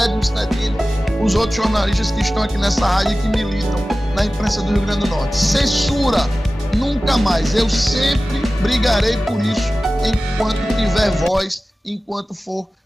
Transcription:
0.00 0.17 A1 medium
0.00 1.07 E3 medium
0.00 3.30 E3 medium
0.00 1.08 A3 soft
0.00 3.30 A3 medium
0.00 1.08 C#4 medium
0.00 3.30 C#4 medium
0.00 1.09 E4 medium
0.00 0.47 A4 medium
0.00 1.07 C#5 medium
0.00 0.46 F#5 medium
0.00 1.64 A5 medium
0.22 0.46 A1 medium
0.22 kick medium
0.22 closed hi-hat medium
0.37 closed hi-hat soft
0.51 0.74 G#1 loud
0.51 snare loud
0.79 1.02 G#1 medium
0.79 0.87 G#4 medium
0.79 0.85 E5 medium
0.79 open hi-hat medium
0.93 closed hi-hat soft
1.07 1.54 A1 loud
1.07 1.88 E3 medium
1.07 1.89 A3 soft
1.07 1.89 C#4 medium
1.07 1.61 E4 medium
1.07 1.64 C#5 medium
1.07 kick loud
1.07 closed hi-hat medium
1.36 kick medium
1.36 closed hi-hat medium
1.50 closed hi-hat soft
1.64 1.88 A1 loud
1.64 2.18 C#5 medium
1.64 2.22 A5 medium
1.64 snare loud
1.78 snare soft
1.93 2.16 A1 medium
1.93 kick medium
1.93 closed hi-hat medium
2.07 closed hi-hat soft
2.20 2.44 A1 loud
2.20 2.74 A4 medium
2.20 2.73 F#5 medium
2.20 kick loud
2.20 closed hi-hat medium
2.49 2.72 A1 medium
2.49 closed hi-hat medium
2.64 closed hi-hat soft
2.78 3.01 G#1 medium
2.78 snare loud
2.92 closed hi-hat soft
3.06 3.29 G1 medium
3.06 3.33 G#4 medium
3.06 3.35 E5 medium
3.06 open hi-hat medium
3.20 closed hi-hat soft
3.34 3.80 G#1 loud
3.34 7.83 E3 medium
3.34 7.83 G#3 medium
3.34 7.83 D4 medium
3.34 3.62 D4 medium
3.34 3.90 B4 medium
3.34 kick loud
3.34 closed hi-hat medium
3.62 4.43 F#3 medium
3.62 4.43 G#3 soft
3.62 4.44 D4 medium
3.62 closed hi-hat medium
3.77 closed hi-hat soft
3.90 4.14 G#1 loud
3.90 4.44 B4 medium
3.90 4.45 G#5 medium
3.90 snare loud
4.19 4.42 G#1 medium
4.19 kick medium
4.19 closed hi-hat medium
4.33 closed hi-hat medium
4.47 4.70 G#1 loud
4.47 4.73 F#3 soft
4.47 4.73 G#3 soft
4.47 4.73 D4 soft
4.47 7.27 B4 medium
4.47 7.26 G#5 medium
4.47 kick loud
4.47 closed hi-hat medium
4.76 4.99 G#1 loud
4.76 kick medium
4.76 closed hi-hat medium
4.90 closed hi-hat soft
5.04 5.27 F#1 medium
5.04 snare loud
5.19 closed hi-hat soft
5.32 5.55 G1 medium
5.32 open hi-hat medium
5.46 closed hi-hat soft
5.60 6.07 G#1 loud
5.60 6.41 F#3 medium
5.60 6.42 G#3 soft
5.60 6.42 D4 medium
5.60 kick loud
5.60 closed hi-hat medium
5.89 kick medium
5.89 closed hi-hat medium
6.03 closed hi-hat medium
6.17 6.40 G#1 loud
6.17 snare loud
6.31 snare soft
6.31 closed hi-hat soft
6.45 6.68 G#1 medium
6.45 kick medium
6.45 closed hi-hat medium
6.60 closed hi-hat medium
6.73 6.97 G#1 loud
6.73 kick loud
6.73 snare medium
7.02 7.25 G#1 loud
7.02 7.27 F#3 soft
7.02 7.28 G#3 soft
7.02 7.28 D4 soft
7.16 snare medium
7.30 7.54 F#1 medium
7.30 snare medium
7.44 snare medium
7.58 7.82 G1 medium
7.58 snare medium
7.73 snare medium
7.86 8.10 G#1 loud
7.86 8.67 D3 soft
7.86 8.68 F#3 soft
7.86 8.68 G#3 medium
7.86 10.11 G#3 medium
7.86 10.11 E4 medium
7.86 10.11 F#4 medium
7.86 10.11 D5 medium
7.86 kick medium
7.86 crash medium
8.15 8.38 G#1 loud
8.15 kick medium
8.15 closed hi-hat medium
8.30 closed hi-hat soft
8.44 8.67 G#1 loud
8.44 snare loud
8.58 closed hi-hat soft
8.72 8.95 A1 medium
8.72 closed hi-hat medium
8.86 closed hi-hat medium
9.00 9.23 G#1 loud
9.00 kick loud
9.00 closed hi-hat medium
9.15 closed hi-hat soft
9.27 9.52 G#2 loud
9.27 9.81 G#4 medium
9.27 9.86 E5 loud
9.27 closed hi-hat medium
9.43 closed hi-hat soft
9.57 9.80 G#1 medium
9.57 snare loud
9.72 closed hi-hat soft
9.84 10.08 F1 medium
9.84 10.38 A4 medium
9.84 10.42 F#5 loud
9.84 closed hi-hat medium
9.99 closed hi-hat soft
10.13 10.60 F#1 loud
10.13 11.28 F#3 medium
10.13 11.28 A3 medium
10.13 11.28 F#4 medium
10.13 11.28 C#5 medium
10.13 kick loud
10.13 crash loud
10.40 11.22 F#3 medium
10.40 11.22 A3 medium
10.40 11.23 C#4 medium
10.40 10.94 G#4 medium
10.40 10.99 E5 loud
10.40 ride medium
10.56 ride soft
10.70 10.93 F#1 loud
10.70 snare loud
10.70 ride medium
10.84 snare soft
10.97 11.21 F#1 loud
10.97 11.25 F#4 medium
10.97 11.27 D#5 medium
10.97 kick medium
10.97 ride medium
11.12 ride soft

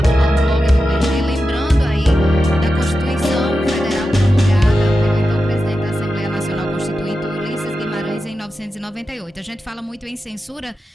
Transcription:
0.03 0.98 C#3 medium
0.03 0.97 E3 soft
0.03 0.89 G#3 medium
0.03 0.98 A#3 soft
0.03 0.89 C#4 medium
0.03 0.89 E4 medium
0.03 0.37 E4 medium
0.03 0.37 G#4 medium
0.03 0.90 A#4 medium
0.03 0.98 D#5 soft
0.03 kick medium
0.03 closed hi-hat medium
0.37 1.32 E4 medium
0.37 1.01 A#4 medium
0.37 closed hi-hat soft
0.68 kick medium
0.68 closed hi-hat medium
1.00 1.92 G#3 medium
1.00 1.92 C#4 soft
1.00 1.09 D#4 soft
1.00 1.17 A#4 medium
1.00 1.93 A#4 medium
1.00 snare medium
1.00 closed hi-hat medium
1.09 1.96 E4 medium
1.35 2.03 E4 medium
1.35 2.09 G#4 medium
1.35 closed hi-hat soft
1.70 2.03 D2 medium
1.70 kick medium
1.70 closed hi-hat medium
2.05 4.09 D#2 medium
2.05 3.19 D#3 soft
2.05 2.13 F3 medium
2.05 4.59 F3 soft
2.05 4.59 G3 soft
2.05 3.63 A#3 soft
2.05 3.07 C#4 medium
2.05 4.60 C#4 soft
2.05 3.08 D#4 medium
2.05 3.63 G4 medium
2.05 3.08 A#4 medium
2.05 kick medium
2.05 closed hi-hat medium
2.12 3.10 G3 medium
2.44 closed hi-hat soft
2.82 closed hi-hat medium
3.22 4.43 G3 medium
3.22 4.43 C#4 medium
3.22 4.44 D#4 medium
3.22 4.44 C5 medium
3.22 snare soft
3.67 snare medium
3.90 snare soft
4.13 4.58 G1 medium
4.13 snare medium
4.38 snare medium
4.58 8.16 G#1 medium
4.58 8.13 F3 medium
4.58 8.15 C4 medium
4.58 kick medium
4.58 crash medium
4.63 8.17 G#1 medium
4.63 8.18 D#3 medium
4.63 8.17 G#3 medium
4.63 8.18 C4 medium
4.63 8.18 D#4 medium
4.63 8.18 F4 medium
4.67 8.21 G#4 medium

